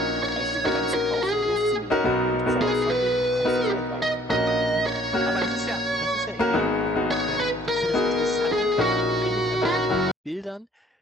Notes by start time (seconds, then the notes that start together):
Already playing: A#1 A#2 C#4 D#4 F#4 A#4 C#5
0.23 C#5
0.64 C#4 D#4 F#4 A#4 C#5
0.94 A#4
1.23 G#4
1.90 C#4 D#4 F#4 A#4
2.04 B1 B2 B3 D#4 F#4 A#4
2.46 B3 D#4 F#4 A#4
2.62 G#4
2.90 B4
3.45 B3 D#4 F#4 A#4
4.02 D#5
4.29 A#1 A#2 A#3 C#4 F#4 A#4 D#5
4.87 C#5
5.13 A#3 C#4 F#4 A#4
5.42 C#5
6.39 A#3 C#4 F#4 A#4
6.53 G#1 G#2 B3 D#4 F#4 G#4
6.95 B3 D#4 F#4 G#4
7.11 C#5
7.40 B4
7.68 A#4
7.94 B3 D#4 F#4 G#4
8.52 G#4
8.77 A#1 A#2 C#4 D#4 F#4 A#4
9.61 C#4 D#4 F#4 A#4
9.89 F#1 F#2 C#4 E4 F#4 A#4